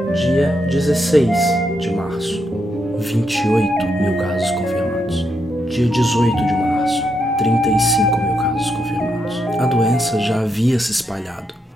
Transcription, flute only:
X:1
M:6/8
L:1/16
Q:3/8=47
K:Bbmix
V:1 name="Flute"
d2 e3 z f2 z4 | z4 a2 e3 f _d2 | z4 b2 ^f4 g2- | g4 a2 e2 g2 f2 |]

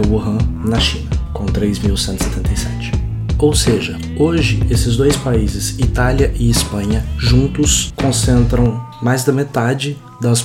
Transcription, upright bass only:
X:1
M:4/4
L:1/16
Q:"Swing 16ths" 1/4=83
K:Edor
V:1 name="Upright bass" clef=bass
E,,4 D,,4 B,,,4 A,,,2 ^A,,,2 | A,,,4 E,,4 ^G,,,4 ^B,,,2 G,,,2 | G,,,4 D,,4 B,,,3 z A,,,2 G,,,2 |]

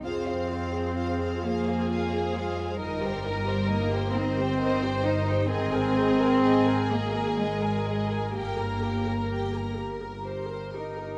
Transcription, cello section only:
X:1
M:6/8
L:1/8
Q:3/8=43
K:Fdor
V:1 name="Cello section"
C3 B,2 A, | G,2 B, C2 E | C3 B, A,2 | B,3 z2 E |]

